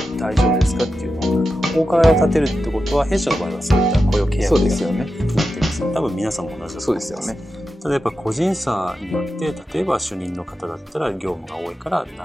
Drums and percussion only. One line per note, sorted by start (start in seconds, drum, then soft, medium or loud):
0.37 kick medium
0.37 closed hi-hat medium
0.61 kick medium
0.61 cross-stick soft
0.61 closed hi-hat soft
0.80 closed hi-hat medium
1.22 closed hi-hat medium
1.46 closed hi-hat soft
1.63 cross-stick loud
1.63 closed hi-hat medium
2.04 kick loud
2.04 closed hi-hat medium
2.46 closed hi-hat medium
2.86 closed hi-hat medium
3.14 closed hi-hat soft
3.30 cross-stick loud
3.30 closed hi-hat medium
3.70 kick medium
3.70 open hi-hat soft
3.95 kick medium
3.95 cross-stick soft
3.95 closed hi-hat soft
4.12 closed hi-hat medium
4.56 closed hi-hat medium
4.78 closed hi-hat soft
5.38 snare medium
5.62 snare medium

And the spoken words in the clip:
大丈夫ですかっていうのをお伺いを立てるってことは弊社の場合はそういった雇用契約になっています、ね、多分皆さんも同じだと思います。そうですよね。ただやっぱ個人差によって例えば主任の方だったら業務が多いから